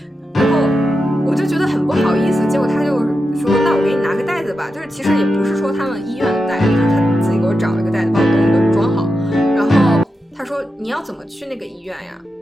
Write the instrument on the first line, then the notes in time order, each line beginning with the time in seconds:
nylon-string guitar
0.35 D3 F#3 A3
0.39 C#4 A4
1.91 D3 F#3 A3
1.95 C#4 A4
3.47 G3 D4
3.52 A#4
5.04 G3 D4 A#4
6.20 F#3 A3 C#4 A4
6.59 A2 E3 F#3 A3
6.63 C#4 A4
8.15 A2 E3 F#3 A3 C#4 A4
9.31 F#3 A3 C#4 A4
9.69 A2 E3 G3 A3 C#4 A4